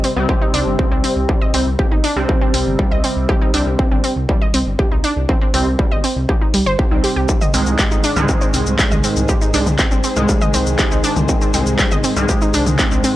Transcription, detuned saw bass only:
0, 0, Header, 1, 2, 480
1, 0, Start_track
1, 0, Key_signature, -3, "minor"
1, 0, Tempo, 500000
1, 1237, Time_signature, 4, 2, 24, 8
1, 12625, End_track
2, 0, Start_track
2, 0, Title_t, "Detuned saw bass"
2, 0, Program_c, 0, 39
2, 158, Note_on_c, 0, 36, 83
2, 245, Note_off_c, 0, 36, 0
2, 517, Note_on_c, 0, 36, 87
2, 606, Note_off_c, 0, 36, 0
2, 638, Note_on_c, 0, 31, 83
2, 726, Note_off_c, 0, 31, 0
2, 878, Note_on_c, 0, 36, 74
2, 966, Note_off_c, 0, 36, 0
2, 1117, Note_on_c, 0, 36, 76
2, 1205, Note_off_c, 0, 36, 0
2, 1478, Note_on_c, 0, 36, 85
2, 1566, Note_off_c, 0, 36, 0
2, 1598, Note_on_c, 0, 36, 79
2, 1685, Note_off_c, 0, 36, 0
2, 1838, Note_on_c, 0, 31, 78
2, 1926, Note_off_c, 0, 31, 0
2, 2078, Note_on_c, 0, 36, 80
2, 2165, Note_off_c, 0, 36, 0
2, 2438, Note_on_c, 0, 36, 89
2, 2526, Note_off_c, 0, 36, 0
2, 2559, Note_on_c, 0, 31, 82
2, 2646, Note_off_c, 0, 31, 0
2, 2799, Note_on_c, 0, 36, 79
2, 2886, Note_off_c, 0, 36, 0
2, 3039, Note_on_c, 0, 36, 76
2, 3126, Note_off_c, 0, 36, 0
2, 3398, Note_on_c, 0, 36, 90
2, 3486, Note_off_c, 0, 36, 0
2, 3518, Note_on_c, 0, 36, 83
2, 3606, Note_off_c, 0, 36, 0
2, 3758, Note_on_c, 0, 31, 77
2, 3846, Note_off_c, 0, 31, 0
2, 3997, Note_on_c, 0, 36, 79
2, 4085, Note_off_c, 0, 36, 0
2, 4357, Note_on_c, 0, 36, 90
2, 4446, Note_off_c, 0, 36, 0
2, 4477, Note_on_c, 0, 31, 81
2, 4565, Note_off_c, 0, 31, 0
2, 4718, Note_on_c, 0, 36, 77
2, 4806, Note_off_c, 0, 36, 0
2, 4958, Note_on_c, 0, 36, 77
2, 5046, Note_off_c, 0, 36, 0
2, 5317, Note_on_c, 0, 36, 88
2, 5406, Note_off_c, 0, 36, 0
2, 5437, Note_on_c, 0, 36, 78
2, 5525, Note_off_c, 0, 36, 0
2, 5678, Note_on_c, 0, 31, 81
2, 5765, Note_off_c, 0, 31, 0
2, 5917, Note_on_c, 0, 36, 80
2, 6005, Note_off_c, 0, 36, 0
2, 6276, Note_on_c, 0, 36, 91
2, 6365, Note_off_c, 0, 36, 0
2, 6397, Note_on_c, 0, 31, 81
2, 6485, Note_off_c, 0, 31, 0
2, 6637, Note_on_c, 0, 36, 80
2, 6725, Note_off_c, 0, 36, 0
2, 6877, Note_on_c, 0, 36, 77
2, 6965, Note_off_c, 0, 36, 0
2, 7236, Note_on_c, 0, 36, 88
2, 7325, Note_off_c, 0, 36, 0
2, 7357, Note_on_c, 0, 36, 80
2, 7445, Note_off_c, 0, 36, 0
2, 7597, Note_on_c, 0, 31, 79
2, 7685, Note_off_c, 0, 31, 0
2, 7837, Note_on_c, 0, 36, 85
2, 7925, Note_off_c, 0, 36, 0
2, 8197, Note_on_c, 0, 36, 94
2, 8286, Note_off_c, 0, 36, 0
2, 8317, Note_on_c, 0, 36, 83
2, 8405, Note_off_c, 0, 36, 0
2, 8558, Note_on_c, 0, 36, 81
2, 8645, Note_off_c, 0, 36, 0
2, 8798, Note_on_c, 0, 36, 76
2, 8885, Note_off_c, 0, 36, 0
2, 9158, Note_on_c, 0, 36, 93
2, 9246, Note_off_c, 0, 36, 0
2, 9278, Note_on_c, 0, 36, 80
2, 9366, Note_off_c, 0, 36, 0
2, 9518, Note_on_c, 0, 31, 80
2, 9606, Note_off_c, 0, 31, 0
2, 9759, Note_on_c, 0, 36, 85
2, 9846, Note_off_c, 0, 36, 0
2, 10118, Note_on_c, 0, 36, 93
2, 10206, Note_off_c, 0, 36, 0
2, 10238, Note_on_c, 0, 36, 83
2, 10326, Note_off_c, 0, 36, 0
2, 10478, Note_on_c, 0, 36, 79
2, 10566, Note_off_c, 0, 36, 0
2, 10718, Note_on_c, 0, 36, 79
2, 10806, Note_off_c, 0, 36, 0
2, 11078, Note_on_c, 0, 36, 89
2, 11166, Note_off_c, 0, 36, 0
2, 11199, Note_on_c, 0, 36, 81
2, 11286, Note_off_c, 0, 36, 0
2, 11439, Note_on_c, 0, 31, 79
2, 11526, Note_off_c, 0, 31, 0
2, 11679, Note_on_c, 0, 36, 82
2, 11766, Note_off_c, 0, 36, 0
2, 12038, Note_on_c, 0, 36, 92
2, 12126, Note_off_c, 0, 36, 0
2, 12159, Note_on_c, 0, 36, 84
2, 12246, Note_off_c, 0, 36, 0
2, 12399, Note_on_c, 0, 36, 82
2, 12486, Note_off_c, 0, 36, 0
2, 12625, End_track
0, 0, End_of_file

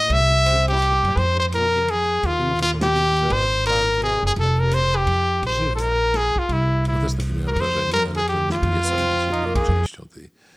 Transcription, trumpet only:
0, 0, Header, 1, 2, 480
1, 0, Start_track
1, 0, Key_signature, -4, "minor"
1, 0, Tempo, 355030
1, 139, Time_signature, 3, 2, 24, 8
1, 13332, End_track
2, 0, Start_track
2, 0, Title_t, "Trumpet"
2, 0, Program_c, 0, 56
2, 0, Note_on_c, 0, 75, 104
2, 174, Note_on_c, 0, 76, 103
2, 195, Note_off_c, 0, 75, 0
2, 913, Note_off_c, 0, 76, 0
2, 921, Note_on_c, 0, 67, 92
2, 1595, Note_on_c, 0, 72, 93
2, 1615, Note_off_c, 0, 67, 0
2, 1884, Note_off_c, 0, 72, 0
2, 1892, Note_on_c, 0, 72, 88
2, 1971, Note_off_c, 0, 72, 0
2, 2092, Note_on_c, 0, 70, 93
2, 2579, Note_on_c, 0, 68, 90
2, 2599, Note_off_c, 0, 70, 0
2, 3056, Note_on_c, 0, 65, 90
2, 3077, Note_off_c, 0, 68, 0
2, 3521, Note_off_c, 0, 65, 0
2, 3545, Note_on_c, 0, 65, 92
2, 3671, Note_off_c, 0, 65, 0
2, 3825, Note_on_c, 0, 67, 94
2, 4498, Note_on_c, 0, 72, 91
2, 4519, Note_off_c, 0, 67, 0
2, 4950, Note_off_c, 0, 72, 0
2, 4958, Note_on_c, 0, 70, 96
2, 5399, Note_off_c, 0, 70, 0
2, 5457, Note_on_c, 0, 68, 85
2, 5724, Note_off_c, 0, 68, 0
2, 5770, Note_on_c, 0, 68, 87
2, 5841, Note_off_c, 0, 68, 0
2, 5946, Note_on_c, 0, 69, 82
2, 6217, Note_on_c, 0, 70, 86
2, 6238, Note_off_c, 0, 69, 0
2, 6412, Note_on_c, 0, 72, 96
2, 6433, Note_off_c, 0, 70, 0
2, 6711, Note_on_c, 0, 67, 88
2, 6731, Note_off_c, 0, 72, 0
2, 7359, Note_off_c, 0, 67, 0
2, 7389, Note_on_c, 0, 72, 87
2, 7751, Note_off_c, 0, 72, 0
2, 7785, Note_on_c, 0, 69, 62
2, 7850, Note_on_c, 0, 70, 98
2, 7870, Note_off_c, 0, 69, 0
2, 8336, Note_on_c, 0, 68, 88
2, 8356, Note_off_c, 0, 70, 0
2, 8634, Note_on_c, 0, 65, 79
2, 8655, Note_off_c, 0, 68, 0
2, 8823, Note_on_c, 0, 64, 85
2, 8843, Note_off_c, 0, 65, 0
2, 9285, Note_off_c, 0, 64, 0
2, 9306, Note_on_c, 0, 64, 71
2, 9568, Note_off_c, 0, 64, 0
2, 10109, Note_on_c, 0, 70, 84
2, 10166, Note_off_c, 0, 70, 0
2, 10166, Note_on_c, 0, 70, 80
2, 10286, Note_on_c, 0, 72, 101
2, 10306, Note_off_c, 0, 70, 0
2, 10717, Note_off_c, 0, 72, 0
2, 10725, Note_on_c, 0, 70, 94
2, 10856, Note_off_c, 0, 70, 0
2, 11041, Note_on_c, 0, 68, 90
2, 11191, Note_off_c, 0, 68, 0
2, 11206, Note_on_c, 0, 67, 81
2, 11477, Note_off_c, 0, 67, 0
2, 11520, Note_on_c, 0, 65, 90
2, 12888, Note_off_c, 0, 65, 0
2, 12927, Note_on_c, 0, 68, 74
2, 13332, Note_off_c, 0, 68, 0
2, 13332, End_track
0, 0, End_of_file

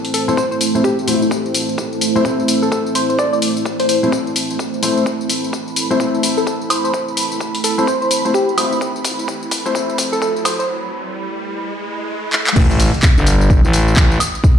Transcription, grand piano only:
0, 0, Header, 1, 2, 480
1, 0, Start_track
1, 0, Key_signature, 0, "minor"
1, 0, Tempo, 468750
1, 1342, Time_signature, 4, 2, 24, 8
1, 14934, End_track
2, 0, Start_track
2, 0, Title_t, "Grand piano"
2, 0, Program_c, 0, 0
2, 0, Note_on_c, 0, 57, 70
2, 0, Note_on_c, 0, 60, 63
2, 0, Note_on_c, 0, 64, 64
2, 0, Note_on_c, 0, 72, 76
2, 252, Note_off_c, 0, 57, 0
2, 252, Note_off_c, 0, 72, 0
2, 253, Note_off_c, 0, 60, 0
2, 253, Note_off_c, 0, 64, 0
2, 287, Note_on_c, 0, 57, 77
2, 287, Note_on_c, 0, 60, 70
2, 287, Note_on_c, 0, 64, 70
2, 287, Note_on_c, 0, 72, 85
2, 365, Note_off_c, 0, 57, 0
2, 365, Note_off_c, 0, 60, 0
2, 365, Note_off_c, 0, 64, 0
2, 365, Note_off_c, 0, 72, 0
2, 767, Note_on_c, 0, 57, 71
2, 767, Note_on_c, 0, 60, 65
2, 767, Note_on_c, 0, 64, 65
2, 767, Note_on_c, 0, 72, 79
2, 845, Note_off_c, 0, 57, 0
2, 845, Note_off_c, 0, 60, 0
2, 845, Note_off_c, 0, 64, 0
2, 845, Note_off_c, 0, 72, 0
2, 1102, Note_on_c, 0, 57, 70
2, 1102, Note_on_c, 0, 60, 65
2, 1102, Note_on_c, 0, 64, 64
2, 1102, Note_on_c, 0, 72, 78
2, 1221, Note_off_c, 0, 57, 0
2, 1221, Note_off_c, 0, 60, 0
2, 1221, Note_off_c, 0, 64, 0
2, 1221, Note_off_c, 0, 72, 0
2, 2207, Note_on_c, 0, 57, 90
2, 2207, Note_on_c, 0, 60, 80
2, 2207, Note_on_c, 0, 64, 83
2, 2207, Note_on_c, 0, 72, 98
2, 2280, Note_off_c, 0, 57, 0
2, 2280, Note_off_c, 0, 60, 0
2, 2280, Note_off_c, 0, 64, 0
2, 2280, Note_off_c, 0, 72, 0
2, 2302, Note_on_c, 0, 57, 71
2, 2302, Note_on_c, 0, 60, 66
2, 2302, Note_on_c, 0, 64, 65
2, 2302, Note_on_c, 0, 72, 80
2, 4092, Note_off_c, 0, 60, 0
2, 4093, Note_off_c, 0, 57, 0
2, 4093, Note_off_c, 0, 64, 0
2, 4093, Note_off_c, 0, 72, 0
2, 4127, Note_on_c, 0, 57, 79
2, 4127, Note_on_c, 0, 60, 72
2, 4127, Note_on_c, 0, 64, 73
2, 4127, Note_on_c, 0, 72, 85
2, 4205, Note_off_c, 0, 57, 0
2, 4205, Note_off_c, 0, 60, 0
2, 4205, Note_off_c, 0, 64, 0
2, 4205, Note_off_c, 0, 72, 0
2, 4942, Note_on_c, 0, 57, 83
2, 4942, Note_on_c, 0, 60, 76
2, 4942, Note_on_c, 0, 64, 74
2, 4942, Note_on_c, 0, 72, 90
2, 5117, Note_off_c, 0, 57, 0
2, 5117, Note_off_c, 0, 60, 0
2, 5117, Note_off_c, 0, 64, 0
2, 5117, Note_off_c, 0, 72, 0
2, 6047, Note_on_c, 0, 57, 90
2, 6047, Note_on_c, 0, 60, 79
2, 6047, Note_on_c, 0, 64, 81
2, 6047, Note_on_c, 0, 72, 96
2, 6119, Note_off_c, 0, 72, 0
2, 6120, Note_off_c, 0, 57, 0
2, 6120, Note_off_c, 0, 60, 0
2, 6120, Note_off_c, 0, 64, 0
2, 6142, Note_on_c, 0, 57, 72
2, 6142, Note_on_c, 0, 60, 65
2, 6142, Note_on_c, 0, 64, 68
2, 6142, Note_on_c, 0, 72, 79
2, 7932, Note_off_c, 0, 72, 0
2, 7933, Note_off_c, 0, 57, 0
2, 7933, Note_off_c, 0, 60, 0
2, 7933, Note_off_c, 0, 64, 0
2, 7968, Note_on_c, 0, 57, 81
2, 7968, Note_on_c, 0, 60, 72
2, 7968, Note_on_c, 0, 64, 74
2, 7968, Note_on_c, 0, 72, 90
2, 8045, Note_off_c, 0, 57, 0
2, 8045, Note_off_c, 0, 60, 0
2, 8045, Note_off_c, 0, 64, 0
2, 8045, Note_off_c, 0, 72, 0
2, 8447, Note_on_c, 0, 64, 67
2, 8448, Note_on_c, 0, 57, 73
2, 8448, Note_on_c, 0, 60, 68
2, 8448, Note_on_c, 0, 72, 81
2, 8525, Note_off_c, 0, 60, 0
2, 8525, Note_off_c, 0, 64, 0
2, 8526, Note_off_c, 0, 57, 0
2, 8526, Note_off_c, 0, 72, 0
2, 8783, Note_on_c, 0, 57, 75
2, 8783, Note_on_c, 0, 60, 67
2, 8783, Note_on_c, 0, 64, 68
2, 8783, Note_on_c, 0, 72, 81
2, 8901, Note_off_c, 0, 57, 0
2, 8901, Note_off_c, 0, 60, 0
2, 8901, Note_off_c, 0, 64, 0
2, 8901, Note_off_c, 0, 72, 0
2, 9887, Note_on_c, 0, 64, 86
2, 9887, Note_on_c, 0, 72, 99
2, 9888, Note_on_c, 0, 57, 92
2, 9888, Note_on_c, 0, 60, 86
2, 9960, Note_off_c, 0, 57, 0
2, 9960, Note_off_c, 0, 60, 0
2, 9960, Note_off_c, 0, 64, 0
2, 9960, Note_off_c, 0, 72, 0
2, 9982, Note_on_c, 0, 57, 73
2, 9982, Note_on_c, 0, 72, 82
2, 9983, Note_on_c, 0, 60, 69
2, 9983, Note_on_c, 0, 64, 70
2, 10943, Note_off_c, 0, 57, 0
2, 10943, Note_off_c, 0, 60, 0
2, 10943, Note_off_c, 0, 64, 0
2, 10943, Note_off_c, 0, 72, 0
2, 14934, End_track
0, 0, End_of_file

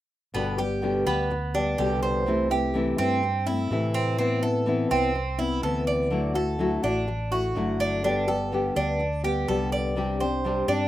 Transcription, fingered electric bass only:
0, 0, Header, 1, 2, 480
1, 0, Start_track
1, 0, Key_signature, 1, "major"
1, 0, Tempo, 481039
1, 342, Time_signature, 4, 2, 24, 8
1, 10849, End_track
2, 0, Start_track
2, 0, Title_t, "Fingered electric bass"
2, 0, Program_c, 0, 33
2, 343, Note_on_c, 0, 31, 76
2, 1023, Note_off_c, 0, 31, 0
2, 1063, Note_on_c, 0, 38, 84
2, 1743, Note_off_c, 0, 38, 0
2, 1784, Note_on_c, 0, 36, 80
2, 2919, Note_off_c, 0, 36, 0
2, 2982, Note_on_c, 0, 43, 87
2, 3662, Note_off_c, 0, 43, 0
2, 3700, Note_on_c, 0, 45, 73
2, 4837, Note_off_c, 0, 45, 0
2, 4900, Note_on_c, 0, 36, 86
2, 5581, Note_off_c, 0, 36, 0
2, 5621, Note_on_c, 0, 38, 74
2, 6758, Note_off_c, 0, 38, 0
2, 6823, Note_on_c, 0, 33, 90
2, 7503, Note_off_c, 0, 33, 0
2, 7539, Note_on_c, 0, 31, 71
2, 8677, Note_off_c, 0, 31, 0
2, 8745, Note_on_c, 0, 38, 86
2, 9424, Note_off_c, 0, 38, 0
2, 9461, Note_on_c, 0, 36, 75
2, 10598, Note_off_c, 0, 36, 0
2, 10657, Note_on_c, 0, 43, 87
2, 10849, Note_off_c, 0, 43, 0
2, 10849, End_track
0, 0, End_of_file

